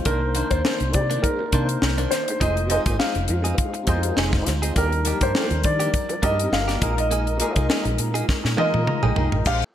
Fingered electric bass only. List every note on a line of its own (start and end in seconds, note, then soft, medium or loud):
0.06 0.41 C2 medium
0.51 0.62 D#2 medium
0.81 0.91 C2 medium
0.94 1.17 C3 medium
1.53 1.76 C3 medium
1.82 2.05 C2 medium
2.41 2.77 F1 medium
2.86 2.97 G#1 medium
3.16 3.26 F1 medium
3.29 3.52 F2 medium
3.88 4.11 F2 medium
4.17 4.40 F1 medium
4.47 4.70 D2 medium
4.76 5.12 D#2 loud
5.21 5.32 G2 medium
5.51 5.61 D#2 medium
5.64 5.87 D#3 medium
6.23 6.46 G2 medium
6.52 6.75 G1 medium
6.82 7.40 A#1 medium
7.56 7.67 C2 medium
7.85 7.96 A#1 medium
7.99 8.22 A#2 medium
8.45 8.55 A#2 medium
8.74 8.85 A#2 medium
9.04 9.14 A#1 medium
9.17 9.29 C2 medium
9.33 9.43 A1 medium
9.46 9.64 A#1 loud